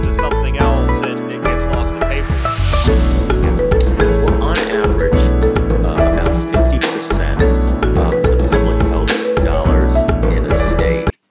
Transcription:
Already playing: grand piano A3 E4 G#4 C#5
0.03 sub bass E1, kick, shaker
0.18 clean electric guitar B4, shaker
0.31 sub bass A1, clean electric guitar A4, cross-stick, shaker
0.46 shaker
0.59 sub bass B1, grand piano B2 A3 D4 E4 C#5, clean electric guitar A4, kick, riser, shaker
0.75 shaker
0.88 clean electric guitar B4, shaker
1.03 cross-stick, shaker
1.17 shaker
1.31 shaker
1.42 sub bass E1, grand piano E3 E4 G#4, clean electric guitar D5, cross-stick, shaker
1.47 grand piano D5
1.60 shaker
1.73 kick, cross-stick, shaker
1.88 shaker
2.01 sub bass E1, clean electric guitar E5, cross-stick, shaker
2.16 shaker
2.30 kick, high tom, shaker
2.44 clean electric guitar E5, mid tom, shaker
2.58 sub bass F#1, mid tom, shaker
2.72 clean electric guitar D5, floor tom, shaker
2.84 sub bass B1, grand piano B2 A3 D4 E4, marimba A4, kick, impact, low conga, shaker
2.89 grand piano C#5
3.01 shaker
3.15 low bongo, shaker
3.29 sub bass A1, marimba F#4, cross-stick, shaker
3.43 kick, high bongo, low conga, shaker
3.57 marimba B4, shaker
3.71 sub bass B1, marimba A4, kick, cross-stick, high bongo
3.86 low bongo, shaker
3.97 sub bass A1, grand piano A3 E4 G#4, marimba G#4, cross-stick, high bongo, low conga, shaker
4.02 grand piano B4
4.09 grand piano C#5
4.14 shaker
4.28 kick, cross-stick, low bongo, shaker
4.42 sub bass G#1, shaker
4.56 clap, high bongo, shaker
4.71 marimba G#4, shaker
4.84 sub bass F#1, kick, cross-stick, low bongo, shaker
4.99 marimba B4, shaker
5.12 sub bass B1, grand piano B2 A3 D4 E4 C#5, kick, low conga, shaker
5.28 shaker
5.41 marimba A4, low bongo, shaker
5.56 sub bass A1, kick, cross-stick, shaker
5.70 high bongo, low conga, shaker
5.84 shaker
5.95 sub bass E1, grand piano E3 E4 G#4, marimba E5, kick, cross-stick, high bongo
6.00 grand piano D5
6.13 low bongo, shaker
6.26 marimba D5, kick, cross-stick, high bongo, low conga, shaker
6.40 shaker
6.54 sub bass B1, marimba E5, kick, cross-stick, low bongo, shaker
6.69 shaker
6.83 clap, high bongo, shaker
6.97 shaker
7.10 sub bass F#1, cross-stick, low bongo, shaker
7.25 shaker
7.37 sub bass B1, grand piano B2 A3 C#4 E4, marimba A4, kick, low conga, shaker
7.42 grand piano C#5
7.46 grand piano D4
7.54 shaker
7.67 low bongo, shaker
7.82 sub bass A1, marimba F#4, cross-stick, shaker
7.96 kick, high bongo, low conga, shaker
8.10 marimba B4, shaker
8.24 sub bass B1, marimba A4, kick, cross-stick, high bongo
8.39 low bongo, shaker
8.50 sub bass A1, grand piano A3 E4 G#4, marimba G#4, cross-stick, high bongo, low conga, shaker
8.55 grand piano C#5
8.67 shaker
8.80 kick, cross-stick, low bongo, shaker
8.95 sub bass G#1, shaker
9.09 clap, high bongo, shaker
9.23 marimba B4, shaker
9.37 sub bass F#1, kick, cross-stick, low bongo, shaker
9.52 marimba C#5, shaker
9.64 sub bass B1, grand piano B2 A3 D4 E4 C#5, kick, low conga, shaker
9.81 shaker
9.94 marimba E5, shaker
10.08 sub bass A1, kick, cross-stick, shaker
10.22 high bongo, low conga, shaker
10.36 shaker
10.48 sub bass E1, grand piano E3 E4 G#4, marimba D5, kick, cross-stick, high bongo, shaker
10.53 grand piano C#5
10.60 grand piano D5
10.65 low bongo, shaker
10.79 marimba B4, kick, cross-stick, high bongo, low conga, shaker
10.93 shaker
11.07 sub bass B1, kick, cross-stick, shaker

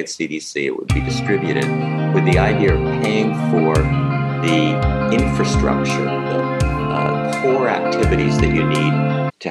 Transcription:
0.89 clean electric guitar C3 G4, analog synth pad D#3 A#3 C4 G4 C5, kick, closed hi-hat
1.08 clean electric guitar A#3
1.27 clean electric guitar G4
1.44 clean electric guitar D#4
1.62 clean electric guitar G4, closed hi-hat
1.81 clean electric guitar A#3
1.98 clean electric guitar D#4
2.17 clean electric guitar G4
2.33 clean electric guitar C3 G4, kick, closed hi-hat
2.51 clean electric guitar A#3
2.68 clean electric guitar G4, kick
2.86 clean electric guitar D#4
3.04 clean electric guitar G4, closed hi-hat
3.22 clean electric guitar A#3
3.40 clean electric guitar D#4
3.57 clean electric guitar G4
3.75 clean electric guitar C#3 F4, analog synth pad C#3 G#3 F4, kick, closed hi-hat
3.92 clean electric guitar G#3
4.10 clean electric guitar F4
4.29 clean electric guitar C4
4.47 clean electric guitar F4, closed hi-hat
4.65 clean electric guitar G#3
4.83 clean electric guitar C4, kick
5.01 clean electric guitar F4
5.18 clean electric guitar C#3 F4, kick, closed hi-hat
5.36 clean electric guitar G#3
5.54 clean electric guitar F4, kick
5.72 clean electric guitar C4
5.89 clean electric guitar F4, closed hi-hat
6.08 clean electric guitar G#3
6.26 clean electric guitar C4
6.43 clean electric guitar F4
6.60 clean electric guitar D3 F4, analog synth pad D3 A3, kick, closed hi-hat
6.79 clean electric guitar A3
6.97 clean electric guitar F4
7.14 clean electric guitar C4
7.32 clean electric guitar F4, closed hi-hat
7.50 clean electric guitar A3
7.67 clean electric guitar C4
7.85 clean electric guitar F4
8.03 clean electric guitar D3 F4, kick, closed hi-hat
8.20 clean electric guitar A3
8.39 clean electric guitar F4, kick
8.57 clean electric guitar C4
8.75 clean electric guitar F4, closed hi-hat
8.93 clean electric guitar A3
9.10 clean electric guitar C4

